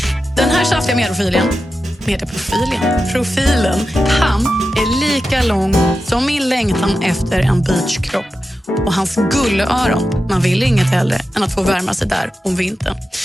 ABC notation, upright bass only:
X:1
M:4/4
L:1/8
Q:"Swing" 1/4=123
K:Fmix
V:1 name="Upright bass" clef=bass
_D,,2 _A,,2 _G,,2 _F,,2 | E,,2 F,,2 _G,,2 E,,2 | C,,2 D,, z F,,2 E,,2 | [K:F] z3 _A,, =A,, B,, C, D,- |
D,2 z6 | A,, B,, C, C,2 z2 D, |]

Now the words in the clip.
Den här saftiga medieprofilen medieprofilen, profilen, han är lika lång som min längtan efter en beachkropp. Och hans gullöron, man vill inget hellre än att få värma sig där om vintern.